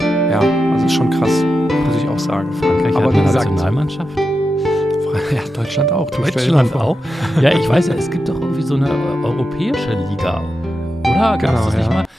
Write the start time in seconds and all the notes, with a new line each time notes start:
Already playing: F3
0.00 A3 D4 F4 D5
0.41 E3 C4 G4
0.83 G3
1.25 G3 C4 A4
1.70 D3 D4 B4
2.15 F3
2.62 F3 C4 A4
3.10 G2 D3
3.14 B3 G4
4.17 G4
4.65 A4
5.65 D5
6.12 C3 C5
6.58 C4 B4
7.05 E3
7.51 C4 A4
7.74 F4
7.98 E3 G4
8.42 C4
8.86 D3 F4
9.31 G3
9.74 G3 B3 B4
10.19 E2 C5
10.64 G3
11.05 G3 C4 G5
11.47 F2 F5
11.91 C4 E5